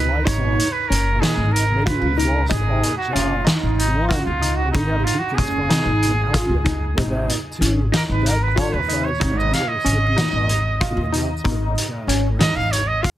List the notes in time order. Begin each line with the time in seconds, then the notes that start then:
Already playing: C#2 D#4 B4
0.25 G#1 D#4 C#5, kick, closed hi-hat
0.59 closed hi-hat
0.72 B4
0.88 F#1 C#4 A#4, closed hi-hat
1.21 D#4 G#4, snare, closed hi-hat
1.37 G#1
1.52 A#4, closed hi-hat
1.86 F4 B4, kick, closed hi-hat
2.02 C#2
2.17 D#4 A#4, closed hi-hat
2.49 G#1 D#4 G#4, kick, closed hi-hat
2.83 closed hi-hat
2.97 F#4
3.13 F#1 C#4 F4, closed hi-hat
3.45 D#4, snare, closed hi-hat
3.63 G#1
3.76 D#4, closed hi-hat
4.08 F4 F#4, kick, snare, closed hi-hat
4.25 C#2 F4
4.41 D#4, closed hi-hat
4.56 F#4
4.71 G#1 D#4, kick, closed hi-hat
5.04 F4, closed hi-hat
5.18 F#4
5.35 F#1 C#4 G#4, kick, closed hi-hat
5.69 D#4, snare, closed hi-hat
5.86 G#1
6.03 closed hi-hat
6.33 F4, kick, snare, closed hi-hat
6.49 C#2
6.65 D#4, kick, closed hi-hat
6.97 G#1 D#4, kick, closed hi-hat
7.29 closed hi-hat
7.61 G#1 C#4, closed hi-hat
7.92 D#4 A#4, snare, closed hi-hat
8.09 G#1 B4
8.26 A#4, closed hi-hat
8.43 B4
8.56 F4 C#5, kick, closed hi-hat
8.73 D#2 B4
8.88 D#4, closed hi-hat
9.04 C#5
9.20 G#1 D#4, kick, closed hi-hat
9.37 D#5
9.53 F5, snare, closed hi-hat
9.68 D#5
9.84 G#1 C#4, closed hi-hat
10.16 D#4, snare, closed hi-hat
10.33 G#1
10.49 closed hi-hat
10.81 F4, kick, closed hi-hat
10.97 D#2
11.12 D#4, closed hi-hat
11.44 G#1 D#4, kick, closed hi-hat
11.78 closed hi-hat
12.07 G#1 C#4, closed hi-hat
12.39 D#4 D#5, snare, closed hi-hat
12.56 G#1 F5
12.72 C#5, closed hi-hat
12.87 D#5
13.03 F4 F5, kick, closed hi-hat